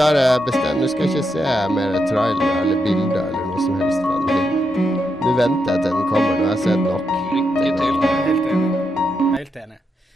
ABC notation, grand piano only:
X:1
M:4/4
L:1/8
Q:1/4=128
K:Ebm
V:1 name="Grand piano"
e z d z3 b z | e z d z3 b z | e z d z3 b z | e z d z3 b z |
e z d z3 b z |]